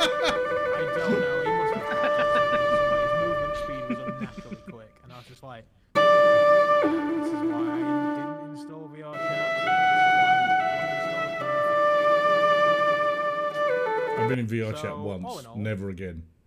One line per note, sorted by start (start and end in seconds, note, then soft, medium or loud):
0.04 0.14 B4 medium
0.12 0.21 D5 medium
0.20 0.31 B4 medium
0.29 0.37 D5 medium
0.36 0.46 B4 medium
0.45 0.52 D5 medium
0.51 0.58 B4 medium
0.56 0.67 D5 medium
0.65 0.74 B4 medium
0.73 0.80 D5 medium
0.79 0.89 B4 medium
0.88 0.97 D5 medium
0.96 1.47 B4 medium
1.45 1.74 A4 medium
1.73 1.82 E5 soft
1.81 4.07 D5 medium
5.96 6.86 D5 medium
6.84 6.93 D4 medium
6.91 7.00 E4 medium
6.98 7.10 D4 medium
7.09 7.19 E4 medium
7.17 7.27 D4 medium
7.26 7.35 E4 medium
7.33 7.44 D4 medium
7.43 7.52 E4 medium
7.50 7.60 D4 medium
7.59 7.68 E4 medium
7.67 7.76 D4 medium
7.75 7.83 E4 medium
7.81 8.22 D4 medium
9.16 9.68 E5 medium
9.66 10.50 F#5 medium
10.50 10.61 F#5 medium
10.60 11.42 E5 medium
11.41 13.53 D5 medium
13.54 13.72 D5 medium
13.70 13.87 B4 medium
13.85 13.99 A4 medium
13.97 14.08 B4 medium
14.07 14.17 A4 medium
14.19 14.29 A4 medium
14.31 14.34 B4 medium